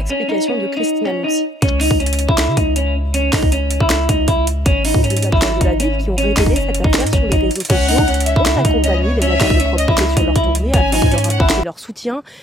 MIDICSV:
0, 0, Header, 1, 5, 480
1, 0, Start_track
1, 0, Key_signature, 4, "minor"
1, 0, Tempo, 379747
1, 130, Time_signature, 4, 2, 24, 8
1, 14705, End_track
2, 0, Start_track
2, 0, Title_t, "Violin section"
2, 0, Program_c, 0, 48
2, 9729, Note_on_c, 0, 78, 112
2, 10406, Note_off_c, 0, 78, 0
2, 10447, Note_on_c, 0, 76, 78
2, 10677, Note_off_c, 0, 76, 0
2, 11167, Note_on_c, 0, 75, 91
2, 11396, Note_off_c, 0, 75, 0
2, 11409, Note_on_c, 0, 73, 86
2, 11638, Note_off_c, 0, 73, 0
2, 11649, Note_on_c, 0, 76, 121
2, 12326, Note_off_c, 0, 76, 0
2, 12367, Note_on_c, 0, 75, 88
2, 12597, Note_off_c, 0, 75, 0
2, 13566, Note_on_c, 0, 80, 103
2, 14245, Note_off_c, 0, 80, 0
2, 14292, Note_on_c, 0, 78, 92
2, 14519, Note_off_c, 0, 78, 0
2, 14705, End_track
3, 0, Start_track
3, 0, Title_t, "Clean electric guitar"
3, 0, Program_c, 1, 27
3, 129, Note_on_c, 1, 61, 95
3, 346, Note_off_c, 1, 61, 0
3, 368, Note_on_c, 1, 63, 74
3, 585, Note_off_c, 1, 63, 0
3, 608, Note_on_c, 1, 61, 83
3, 948, Note_off_c, 1, 61, 0
3, 971, Note_on_c, 1, 63, 76
3, 1309, Note_off_c, 1, 63, 0
3, 1330, Note_on_c, 1, 61, 84
3, 1546, Note_off_c, 1, 61, 0
3, 1569, Note_on_c, 1, 63, 82
3, 1786, Note_off_c, 1, 63, 0
3, 2049, Note_on_c, 1, 61, 111
3, 2265, Note_off_c, 1, 61, 0
3, 2288, Note_on_c, 1, 63, 89
3, 2505, Note_off_c, 1, 63, 0
3, 2528, Note_on_c, 1, 61, 80
3, 2867, Note_off_c, 1, 61, 0
3, 2888, Note_on_c, 1, 64, 87
3, 3227, Note_off_c, 1, 64, 0
3, 3248, Note_on_c, 1, 63, 82
3, 3465, Note_off_c, 1, 63, 0
3, 3490, Note_on_c, 1, 61, 85
3, 3706, Note_off_c, 1, 61, 0
3, 3971, Note_on_c, 1, 61, 108
3, 4186, Note_off_c, 1, 61, 0
3, 4210, Note_on_c, 1, 63, 78
3, 4426, Note_off_c, 1, 63, 0
3, 4450, Note_on_c, 1, 61, 83
3, 4788, Note_off_c, 1, 61, 0
3, 4812, Note_on_c, 1, 64, 78
3, 5149, Note_off_c, 1, 64, 0
3, 5171, Note_on_c, 1, 63, 79
3, 5387, Note_off_c, 1, 63, 0
3, 5409, Note_on_c, 1, 64, 90
3, 5626, Note_off_c, 1, 64, 0
3, 5889, Note_on_c, 1, 61, 109
3, 6106, Note_off_c, 1, 61, 0
3, 6130, Note_on_c, 1, 63, 84
3, 6346, Note_off_c, 1, 63, 0
3, 6368, Note_on_c, 1, 61, 80
3, 6708, Note_off_c, 1, 61, 0
3, 6728, Note_on_c, 1, 64, 82
3, 7068, Note_off_c, 1, 64, 0
3, 7089, Note_on_c, 1, 63, 76
3, 7306, Note_off_c, 1, 63, 0
3, 7328, Note_on_c, 1, 61, 83
3, 7545, Note_off_c, 1, 61, 0
3, 7808, Note_on_c, 1, 61, 94
3, 8025, Note_off_c, 1, 61, 0
3, 8048, Note_on_c, 1, 63, 76
3, 8265, Note_off_c, 1, 63, 0
3, 8289, Note_on_c, 1, 61, 79
3, 8628, Note_off_c, 1, 61, 0
3, 8649, Note_on_c, 1, 63, 76
3, 8988, Note_off_c, 1, 63, 0
3, 9009, Note_on_c, 1, 61, 83
3, 9225, Note_off_c, 1, 61, 0
3, 9248, Note_on_c, 1, 63, 81
3, 9465, Note_off_c, 1, 63, 0
3, 9728, Note_on_c, 1, 61, 115
3, 9945, Note_off_c, 1, 61, 0
3, 9969, Note_on_c, 1, 63, 95
3, 10185, Note_off_c, 1, 63, 0
3, 10210, Note_on_c, 1, 61, 83
3, 10548, Note_off_c, 1, 61, 0
3, 10570, Note_on_c, 1, 64, 85
3, 10909, Note_off_c, 1, 64, 0
3, 10930, Note_on_c, 1, 63, 84
3, 11146, Note_off_c, 1, 63, 0
3, 11170, Note_on_c, 1, 61, 89
3, 11386, Note_off_c, 1, 61, 0
3, 11650, Note_on_c, 1, 61, 114
3, 11866, Note_off_c, 1, 61, 0
3, 11888, Note_on_c, 1, 63, 80
3, 12105, Note_off_c, 1, 63, 0
3, 12130, Note_on_c, 1, 61, 86
3, 12469, Note_off_c, 1, 61, 0
3, 12492, Note_on_c, 1, 64, 80
3, 12829, Note_off_c, 1, 64, 0
3, 12851, Note_on_c, 1, 63, 80
3, 13066, Note_off_c, 1, 63, 0
3, 13090, Note_on_c, 1, 64, 90
3, 13306, Note_off_c, 1, 64, 0
3, 13572, Note_on_c, 1, 61, 111
3, 13787, Note_off_c, 1, 61, 0
3, 13811, Note_on_c, 1, 63, 83
3, 14027, Note_off_c, 1, 63, 0
3, 14049, Note_on_c, 1, 61, 83
3, 14388, Note_off_c, 1, 61, 0
3, 14410, Note_on_c, 1, 64, 81
3, 14705, Note_off_c, 1, 64, 0
3, 14705, End_track
4, 0, Start_track
4, 0, Title_t, "808-style bass"
4, 0, Program_c, 2, 38
4, 2050, Note_on_c, 2, 37, 117
4, 2395, Note_off_c, 2, 37, 0
4, 2410, Note_on_c, 2, 37, 104
4, 2871, Note_off_c, 2, 37, 0
4, 2889, Note_on_c, 2, 37, 113
4, 3129, Note_on_c, 2, 49, 100
4, 3148, Note_off_c, 2, 37, 0
4, 3244, Note_off_c, 2, 49, 0
4, 3250, Note_on_c, 2, 37, 109
4, 4171, Note_off_c, 2, 37, 0
4, 4208, Note_on_c, 2, 37, 104
4, 4785, Note_off_c, 2, 37, 0
4, 4808, Note_on_c, 2, 37, 105
4, 5155, Note_off_c, 2, 37, 0
4, 5169, Note_on_c, 2, 37, 112
4, 5400, Note_off_c, 2, 37, 0
4, 5408, Note_on_c, 2, 37, 104
4, 5870, Note_off_c, 2, 37, 0
4, 5889, Note_on_c, 2, 32, 113
4, 6235, Note_off_c, 2, 32, 0
4, 6250, Note_on_c, 2, 44, 105
4, 6711, Note_off_c, 2, 44, 0
4, 6729, Note_on_c, 2, 32, 105
4, 7075, Note_off_c, 2, 32, 0
4, 7090, Note_on_c, 2, 32, 111
4, 8012, Note_off_c, 2, 32, 0
4, 8049, Note_on_c, 2, 30, 105
4, 8626, Note_off_c, 2, 30, 0
4, 8649, Note_on_c, 2, 32, 109
4, 8889, Note_on_c, 2, 44, 102
4, 8908, Note_off_c, 2, 32, 0
4, 9004, Note_off_c, 2, 44, 0
4, 9011, Note_on_c, 2, 32, 109
4, 9241, Note_off_c, 2, 32, 0
4, 9250, Note_on_c, 2, 32, 108
4, 9480, Note_off_c, 2, 32, 0
4, 9730, Note_on_c, 2, 37, 116
4, 10076, Note_off_c, 2, 37, 0
4, 10091, Note_on_c, 2, 37, 106
4, 10551, Note_off_c, 2, 37, 0
4, 10569, Note_on_c, 2, 37, 107
4, 10810, Note_on_c, 2, 49, 102
4, 10829, Note_off_c, 2, 37, 0
4, 10924, Note_off_c, 2, 49, 0
4, 10931, Note_on_c, 2, 37, 110
4, 11852, Note_off_c, 2, 37, 0
4, 11889, Note_on_c, 2, 37, 108
4, 12465, Note_off_c, 2, 37, 0
4, 12490, Note_on_c, 2, 37, 105
4, 12835, Note_off_c, 2, 37, 0
4, 12851, Note_on_c, 2, 37, 113
4, 13081, Note_off_c, 2, 37, 0
4, 13090, Note_on_c, 2, 37, 109
4, 13551, Note_off_c, 2, 37, 0
4, 13570, Note_on_c, 2, 32, 122
4, 13915, Note_off_c, 2, 32, 0
4, 13930, Note_on_c, 2, 44, 107
4, 14391, Note_off_c, 2, 44, 0
4, 14410, Note_on_c, 2, 32, 106
4, 14705, Note_off_c, 2, 32, 0
4, 14705, End_track
5, 0, Start_track
5, 0, Title_t, "Drums"
5, 2049, Note_on_c, 9, 42, 72
5, 2050, Note_on_c, 9, 36, 124
5, 2175, Note_off_c, 9, 42, 0
5, 2176, Note_off_c, 9, 36, 0
5, 2287, Note_on_c, 9, 46, 76
5, 2410, Note_on_c, 9, 36, 94
5, 2414, Note_off_c, 9, 46, 0
5, 2530, Note_on_c, 9, 42, 45
5, 2536, Note_off_c, 9, 36, 0
5, 2609, Note_off_c, 9, 42, 0
5, 2609, Note_on_c, 9, 42, 61
5, 2689, Note_off_c, 9, 42, 0
5, 2689, Note_on_c, 9, 42, 78
5, 2764, Note_off_c, 9, 42, 0
5, 2764, Note_on_c, 9, 42, 81
5, 2889, Note_on_c, 9, 36, 98
5, 2891, Note_off_c, 9, 42, 0
5, 3010, Note_on_c, 9, 38, 114
5, 3011, Note_on_c, 9, 42, 88
5, 3015, Note_off_c, 9, 36, 0
5, 3025, Note_on_c, 9, 26, 93
5, 3136, Note_off_c, 9, 38, 0
5, 3137, Note_off_c, 9, 42, 0
5, 3151, Note_off_c, 9, 26, 0
5, 3249, Note_on_c, 9, 42, 73
5, 3250, Note_on_c, 9, 36, 102
5, 3376, Note_off_c, 9, 36, 0
5, 3376, Note_off_c, 9, 42, 0
5, 3488, Note_on_c, 9, 42, 68
5, 3614, Note_off_c, 9, 42, 0
5, 3969, Note_on_c, 9, 42, 74
5, 4096, Note_off_c, 9, 42, 0
5, 4206, Note_on_c, 9, 46, 77
5, 4208, Note_on_c, 9, 36, 92
5, 4210, Note_on_c, 9, 38, 93
5, 4225, Note_on_c, 9, 26, 73
5, 4329, Note_off_c, 9, 36, 0
5, 4329, Note_on_c, 9, 36, 94
5, 4332, Note_off_c, 9, 46, 0
5, 4336, Note_off_c, 9, 38, 0
5, 4351, Note_off_c, 9, 26, 0
5, 4450, Note_on_c, 9, 42, 69
5, 4456, Note_off_c, 9, 36, 0
5, 4576, Note_off_c, 9, 42, 0
5, 4683, Note_on_c, 9, 42, 80
5, 4809, Note_on_c, 9, 36, 96
5, 4810, Note_off_c, 9, 42, 0
5, 4930, Note_on_c, 9, 38, 112
5, 4931, Note_on_c, 9, 42, 85
5, 4935, Note_off_c, 9, 36, 0
5, 4945, Note_on_c, 9, 26, 92
5, 5056, Note_off_c, 9, 38, 0
5, 5057, Note_off_c, 9, 42, 0
5, 5071, Note_off_c, 9, 26, 0
5, 5169, Note_on_c, 9, 36, 101
5, 5170, Note_on_c, 9, 42, 84
5, 5296, Note_off_c, 9, 36, 0
5, 5296, Note_off_c, 9, 42, 0
5, 5407, Note_on_c, 9, 42, 70
5, 5409, Note_on_c, 9, 36, 90
5, 5534, Note_off_c, 9, 42, 0
5, 5535, Note_off_c, 9, 36, 0
5, 5653, Note_on_c, 9, 42, 80
5, 5779, Note_off_c, 9, 42, 0
5, 5888, Note_on_c, 9, 42, 75
5, 5889, Note_on_c, 9, 36, 123
5, 6015, Note_off_c, 9, 36, 0
5, 6015, Note_off_c, 9, 42, 0
5, 6125, Note_on_c, 9, 46, 78
5, 6249, Note_on_c, 9, 36, 93
5, 6252, Note_off_c, 9, 46, 0
5, 6370, Note_on_c, 9, 42, 46
5, 6376, Note_off_c, 9, 36, 0
5, 6449, Note_off_c, 9, 42, 0
5, 6449, Note_on_c, 9, 42, 59
5, 6529, Note_off_c, 9, 42, 0
5, 6529, Note_on_c, 9, 42, 75
5, 6604, Note_off_c, 9, 42, 0
5, 6604, Note_on_c, 9, 42, 82
5, 6729, Note_on_c, 9, 36, 95
5, 6731, Note_off_c, 9, 42, 0
5, 6850, Note_on_c, 9, 38, 112
5, 6852, Note_on_c, 9, 42, 93
5, 6855, Note_off_c, 9, 36, 0
5, 6865, Note_on_c, 9, 26, 89
5, 6977, Note_off_c, 9, 38, 0
5, 6978, Note_off_c, 9, 42, 0
5, 6992, Note_off_c, 9, 26, 0
5, 7090, Note_on_c, 9, 36, 102
5, 7090, Note_on_c, 9, 42, 77
5, 7216, Note_off_c, 9, 36, 0
5, 7216, Note_off_c, 9, 42, 0
5, 7329, Note_on_c, 9, 42, 73
5, 7456, Note_off_c, 9, 42, 0
5, 7811, Note_on_c, 9, 42, 72
5, 7937, Note_off_c, 9, 42, 0
5, 8047, Note_on_c, 9, 46, 76
5, 8049, Note_on_c, 9, 36, 90
5, 8051, Note_on_c, 9, 38, 92
5, 8066, Note_on_c, 9, 26, 71
5, 8170, Note_off_c, 9, 36, 0
5, 8170, Note_on_c, 9, 36, 96
5, 8174, Note_off_c, 9, 46, 0
5, 8177, Note_off_c, 9, 38, 0
5, 8192, Note_off_c, 9, 26, 0
5, 8292, Note_on_c, 9, 42, 73
5, 8297, Note_off_c, 9, 36, 0
5, 8419, Note_off_c, 9, 42, 0
5, 8526, Note_on_c, 9, 42, 79
5, 8650, Note_on_c, 9, 36, 98
5, 8652, Note_off_c, 9, 42, 0
5, 8770, Note_on_c, 9, 42, 72
5, 8772, Note_on_c, 9, 38, 115
5, 8776, Note_off_c, 9, 36, 0
5, 8787, Note_on_c, 9, 26, 92
5, 8850, Note_off_c, 9, 42, 0
5, 8850, Note_on_c, 9, 42, 72
5, 8898, Note_off_c, 9, 38, 0
5, 8913, Note_off_c, 9, 26, 0
5, 8930, Note_off_c, 9, 42, 0
5, 8930, Note_on_c, 9, 42, 75
5, 9011, Note_off_c, 9, 42, 0
5, 9011, Note_on_c, 9, 36, 104
5, 9011, Note_on_c, 9, 42, 82
5, 9137, Note_off_c, 9, 36, 0
5, 9138, Note_off_c, 9, 42, 0
5, 9249, Note_on_c, 9, 42, 72
5, 9250, Note_on_c, 9, 36, 93
5, 9376, Note_off_c, 9, 36, 0
5, 9376, Note_off_c, 9, 42, 0
5, 9490, Note_on_c, 9, 42, 51
5, 9550, Note_off_c, 9, 42, 0
5, 9550, Note_on_c, 9, 42, 62
5, 9609, Note_off_c, 9, 42, 0
5, 9609, Note_on_c, 9, 42, 76
5, 9669, Note_off_c, 9, 42, 0
5, 9669, Note_on_c, 9, 42, 84
5, 9730, Note_off_c, 9, 42, 0
5, 9730, Note_on_c, 9, 36, 125
5, 9730, Note_on_c, 9, 42, 75
5, 9730, Note_on_c, 9, 49, 108
5, 9856, Note_off_c, 9, 36, 0
5, 9856, Note_off_c, 9, 42, 0
5, 9856, Note_off_c, 9, 49, 0
5, 9967, Note_on_c, 9, 46, 77
5, 10090, Note_on_c, 9, 36, 103
5, 10094, Note_off_c, 9, 46, 0
5, 10210, Note_on_c, 9, 42, 45
5, 10217, Note_off_c, 9, 36, 0
5, 10290, Note_off_c, 9, 42, 0
5, 10290, Note_on_c, 9, 42, 61
5, 10371, Note_off_c, 9, 42, 0
5, 10371, Note_on_c, 9, 42, 79
5, 10445, Note_off_c, 9, 42, 0
5, 10445, Note_on_c, 9, 42, 81
5, 10570, Note_on_c, 9, 36, 98
5, 10571, Note_off_c, 9, 42, 0
5, 10692, Note_on_c, 9, 38, 116
5, 10693, Note_on_c, 9, 42, 91
5, 10696, Note_off_c, 9, 36, 0
5, 10707, Note_on_c, 9, 26, 93
5, 10818, Note_off_c, 9, 38, 0
5, 10819, Note_off_c, 9, 42, 0
5, 10833, Note_off_c, 9, 26, 0
5, 10931, Note_on_c, 9, 36, 105
5, 10931, Note_on_c, 9, 42, 79
5, 11057, Note_off_c, 9, 36, 0
5, 11057, Note_off_c, 9, 42, 0
5, 11170, Note_on_c, 9, 42, 71
5, 11296, Note_off_c, 9, 42, 0
5, 11650, Note_on_c, 9, 42, 77
5, 11777, Note_off_c, 9, 42, 0
5, 11887, Note_on_c, 9, 46, 79
5, 11889, Note_on_c, 9, 36, 96
5, 11891, Note_on_c, 9, 38, 93
5, 11906, Note_on_c, 9, 26, 77
5, 12010, Note_off_c, 9, 36, 0
5, 12010, Note_on_c, 9, 36, 98
5, 12013, Note_off_c, 9, 46, 0
5, 12017, Note_off_c, 9, 38, 0
5, 12032, Note_off_c, 9, 26, 0
5, 12132, Note_on_c, 9, 42, 73
5, 12137, Note_off_c, 9, 36, 0
5, 12258, Note_off_c, 9, 42, 0
5, 12366, Note_on_c, 9, 42, 81
5, 12490, Note_on_c, 9, 36, 98
5, 12492, Note_off_c, 9, 42, 0
5, 12612, Note_on_c, 9, 38, 114
5, 12613, Note_on_c, 9, 42, 90
5, 12616, Note_off_c, 9, 36, 0
5, 12627, Note_on_c, 9, 26, 92
5, 12739, Note_off_c, 9, 38, 0
5, 12740, Note_off_c, 9, 42, 0
5, 12754, Note_off_c, 9, 26, 0
5, 12851, Note_on_c, 9, 36, 103
5, 12852, Note_on_c, 9, 42, 83
5, 12977, Note_off_c, 9, 36, 0
5, 12979, Note_off_c, 9, 42, 0
5, 13090, Note_on_c, 9, 36, 90
5, 13090, Note_on_c, 9, 42, 73
5, 13216, Note_off_c, 9, 42, 0
5, 13217, Note_off_c, 9, 36, 0
5, 13335, Note_on_c, 9, 42, 83
5, 13461, Note_off_c, 9, 42, 0
5, 13570, Note_on_c, 9, 36, 121
5, 13570, Note_on_c, 9, 42, 75
5, 13696, Note_off_c, 9, 36, 0
5, 13696, Note_off_c, 9, 42, 0
5, 13807, Note_on_c, 9, 46, 77
5, 13930, Note_on_c, 9, 36, 101
5, 13934, Note_off_c, 9, 46, 0
5, 14050, Note_on_c, 9, 42, 45
5, 14057, Note_off_c, 9, 36, 0
5, 14130, Note_off_c, 9, 42, 0
5, 14130, Note_on_c, 9, 42, 61
5, 14210, Note_off_c, 9, 42, 0
5, 14210, Note_on_c, 9, 42, 78
5, 14285, Note_off_c, 9, 42, 0
5, 14285, Note_on_c, 9, 42, 83
5, 14410, Note_on_c, 9, 36, 100
5, 14412, Note_off_c, 9, 42, 0
5, 14532, Note_on_c, 9, 38, 119
5, 14533, Note_on_c, 9, 42, 95
5, 14536, Note_off_c, 9, 36, 0
5, 14546, Note_on_c, 9, 26, 92
5, 14658, Note_off_c, 9, 38, 0
5, 14659, Note_off_c, 9, 42, 0
5, 14673, Note_off_c, 9, 26, 0
5, 14705, End_track
0, 0, End_of_file